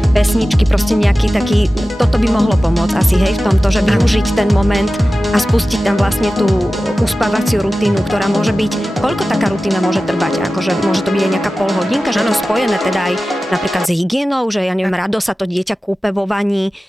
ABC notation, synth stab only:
X:1
M:4/4
L:1/16
Q:1/4=121
K:G#m
V:1 name="Synth stab" clef=bass
[D,G,B,]3 [D,G,B,]12- [D,G,B,] | [D,G,B,]3 [D,G,B,]12- [D,G,B,] | [D,G,B,]3 [D,G,B,]12- [D,G,B,] | [D,G,B,]3 [D,G,B,]12- [D,G,B,] |
[E,G,C]3 [E,G,C]4- [E,G,C] [E,G,C]3 [E,G,C]4- [E,G,C] | [E,G,C]3 [E,G,C]4- [E,G,C] [E,G,C]3 [E,G,C]4- [E,G,C] | [E,G,C]3 [E,G,C] [E,G,C]3 [E,G,C] [E,G,C]3 [E,G,C] [E,G,C]3 [E,G,C] |]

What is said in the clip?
pesničky, proste nejaký taký, toto by mohlo pomôcť asi, hej, v tomto, že využiť ten moment a spustiť tam vlastne tú uspávaciu rutinu, ktorá môže byť, koľko taká rutina môže trvať, akože môže to byť aj nejaká pol hodinka, že ano. je to spojené teda aj napríklad s hygienou, že ja neviem, rado sa to dieťa kúpe vo vani,